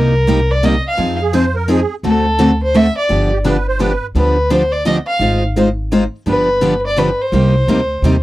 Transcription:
Already playing: C2 C3 G3 A#3 D#4 G4 A#4
0.28 C3 G3 A#3 D#4 G4
0.51 D5
0.63 C3 G3 A#3 D#4 G4 D#5
0.87 F5
0.97 F2 F3 C4 D#4 G#4
1.21 G#4
1.33 F3 C4 D#4 G#4 C5
1.55 A#4
1.68 F3 C4 D#4 G#4
2.03 D2 D3 A3 C4 F#4 A4
2.39 D3 A3 C4 F#4 A4
2.63 C5
2.75 D3 A3 C4 F#4 A4 E5
2.97 D5
3.09 G1 D3 F3 B3 D4 G4
3.32 G4
3.44 D3 F3 B3 D4 G4 B4
3.68 C5
3.79 D3 F3 B3 D4 G4 B4
4.15 D2 D3 F3 B3 D4 G4 B4
4.50 D3 F3 B3 D4 G4 C5
4.72 D5
4.85 D3 F3 B3 D4 G4 D#5
5.06 F5
5.19 G#1 G#3 D#4 F4 C5
5.56 G#3 D#4 F4 C5
5.92 G#3 D#4 F4 C5
6.26 G1 D3 F3 B3 D4 G4 B4
6.61 D3 F3 B3 D4 G4
6.87 D5
6.97 D3 F3 B3 D4 G4 B4
7.21 C5
7.32 C2 C3 G3 A#3 D#4 G4
7.67 D2 C3 G3 A#3 D#4 G4
8.02 D#2 C3 G3 A#3 D#4 G4

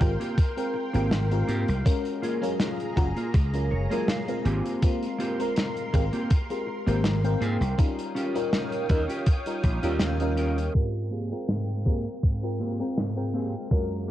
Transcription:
Already playing: A#4 F5 G5 C6
0.00 G#1 G#3 C4 F4 G4 A#4, muted clean electric guitar stroke, kick, closed hi-hat
0.20 A#3 C4 F4 G4, closed hi-hat
0.38 kick, closed hi-hat
0.57 G#3 C4 F4 A#4 G5, closed hi-hat
0.74 muted clean electric guitar stroke
0.93 G#1 G#3 A#3 C4 F4 G4 A#4 G5, closed hi-hat
1.12 snare, closed hi-hat
1.31 G#3 C4 F4 G4 A#4, closed hi-hat
1.48 G#2 A#3 C4 F4 G4, closed hi-hat
1.69 C2, closed hi-hat
1.85 G#3 C#4 F4 F#4 G#4 A#4 A#5, kick, closed hi-hat
2.05 closed hi-hat
2.22 A#3 F4 G#4, closed hi-hat
2.42 F#3 G#3 C#4 F4 A#4, closed hi-hat
2.60 snare, closed hi-hat
2.80 closed hi-hat
2.96 F#1 G#3 C#4 F4 F#4 A#4, muted clean electric guitar stroke, kick, closed hi-hat
3.16 A#3 F4 A#4, closed hi-hat
3.34 C#2, kick, closed hi-hat
3.53 F#3 G#3 C#4 F4 A#4, closed hi-hat
3.71 F#1 C#5, muted clean electric guitar stroke
3.90 F#3 G#3 A#3 C#4 F4 G#4 A#4, closed hi-hat
4.08 F5, snare, closed hi-hat
4.27 G#3 C4 F4 A#4, closed hi-hat
4.44 G#1 A#3 C4 F4 G4 A#4 G#5 C6, closed hi-hat
4.65 closed hi-hat
4.82 G#3 C4 F4 A#4, kick, closed hi-hat
5.03 closed hi-hat
5.18 A#3 C4 F4 G4, closed hi-hat
5.39 G#3 C4 F4 A#4, closed hi-hat
5.56 snare, closed hi-hat
5.77 closed hi-hat
5.92 G#1 G#3 C4 F4 G4 A#4, muted clean electric guitar stroke, kick, closed hi-hat
6.12 A#3 C4 F4 G4, closed hi-hat
6.30 kick, closed hi-hat
6.50 G#3 C4 F4 G4 A#4, closed hi-hat
6.67 muted clean electric guitar stroke
6.86 G#1 G#3 A#3 C4 F4 G4 A#4, closed hi-hat
7.04 snare, closed hi-hat
7.24 G#3 C4 F4 A#4 G5, closed hi-hat
7.41 G#2 A#3 C4 F4 G#4, closed hi-hat
7.61 C2, closed hi-hat
7.78 G3 C#4 D#4 F4 A#4 C#5 F5 G5 D#6, kick, closed hi-hat
7.99 closed hi-hat
8.15 C#4 F4 G4, closed hi-hat
8.34 G3 C#4 D#4 F4 A#4, closed hi-hat
8.53 snare, closed hi-hat
8.72 closed hi-hat
8.89 D#2 G3 C#4 D#4 F4 A#4, muted clean electric guitar stroke, kick, closed hi-hat
9.08 C#4 F4 G4, closed hi-hat
9.26 kick, closed hi-hat
9.46 G3 C#4 D#4 F4 A#4, closed hi-hat
9.63 A#1, muted clean electric guitar stroke, kick, closed hi-hat
9.82 D#2 G3 C#4 D#4 F4 G4 A#4, closed hi-hat
10.00 snare, closed hi-hat
10.20 G3 C#4 D#4 F4 A#4, closed hi-hat
10.37 C#4 F4 A#4, closed hi-hat
10.58 closed hi-hat
10.74 G#2 G#3 C4 F4 G4 A#4 F5 G5, kick
11.11 A#3 C4 F4 G4 G#4
11.31 G#3 C4 F4 A#4 G5
11.49 G#2, snare
11.85 G#3 A#3 C4 F4 G4 G#4 A#4, kick
12.23 G#2, kick
12.42 G#3 C4 F4 A#4 G5
12.59 A#3 C4 F4 G4 A#4
12.79 G#3 C4 F4 A#4 G5
12.97 G#2, snare
13.16 G#3 C4 F4 A#4 G5
13.33 A#3 C4 F4 G4 G#4
13.70 F#2 F#3 G#3 A#3 C#4 F4 F#4 A#4, kick
14.08 A#3

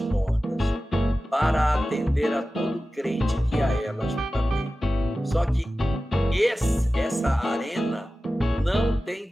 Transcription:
0.10 F#1, muted clean electric guitar stroke
0.28 A1
0.44 E3 G#3 A#3, muted clean electric guitar stroke
0.59 G1 A#3 E4 G#4 C#5
0.76 muted clean electric guitar stroke
0.92 F#1 E3 G#3 A#3 E4 G#4 C#5
1.25 muted clean electric guitar stroke
1.41 A#1 E3 G#3 A#3 E4 G#4 C#5
1.57 A#1, muted clean electric guitar stroke
1.74 A#3 E4 G#4 C#5
1.90 E3 G#3 A#3, muted clean electric guitar stroke
2.07 C#2, muted clean electric guitar stroke
2.22 G#3 A#3 E4 G#4 C#5
2.40 muted clean electric guitar stroke
2.55 E3 G#3 A#3 E4 G#4 D#5
2.72 muted clean electric guitar stroke
3.04 E3 G#3 A#3, muted clean electric guitar stroke
3.20 A#1 A#3 E4 G#4 C#5
3.36 A#1, muted clean electric guitar stroke
3.52 A1 C#3 G3 B3 E4 G4 D#5
3.70 G4
3.85 A2, muted clean electric guitar stroke
4.01 A1 C#3 G3 B3 E4 G4 C#5
4.17 A1 G4, muted clean electric guitar stroke
4.33 A1 B3 E4 G4 C#5
4.50 C#3 G3 B3 G4, muted clean electric guitar stroke
4.66 muted clean electric guitar stroke
4.82 G1 G3 B3 E4 G4 C#5
5.00 A2
5.15 C#3 G3 B3, muted clean electric guitar stroke
5.31 A1, muted clean electric guitar stroke
5.48 B1 G3 B3
5.64 A2, muted clean electric guitar stroke
5.79 G1 C#3 G3 B3 E4 G4 C#5
5.96 muted clean electric guitar stroke
6.11 F#1 E3 G#3 A#3 E4 G#4 C#5
6.45 muted clean electric guitar stroke
6.61 A#1 E3 G#3 A#3 E4 G#4 C#5
6.77 A#1, muted clean electric guitar stroke
6.94 A#3 E4 G#4 C#5
7.10 E3 G#3 A#3, muted clean electric guitar stroke
7.26 C#2, muted clean electric guitar stroke
7.43 G#3 A#3 E4 G#4 C#5
7.60 muted clean electric guitar stroke
7.76 E3 G#3 A#3 E4 G#4 D#5
7.92 muted clean electric guitar stroke
8.24 E3 G#3 A#3, muted clean electric guitar stroke
8.40 A#1 A#3 E4 G#4 C#5
8.58 G1, muted clean electric guitar stroke
8.74 F#1 E3 G#3 A#3 E4 G#4 D#5
9.07 muted clean electric guitar stroke

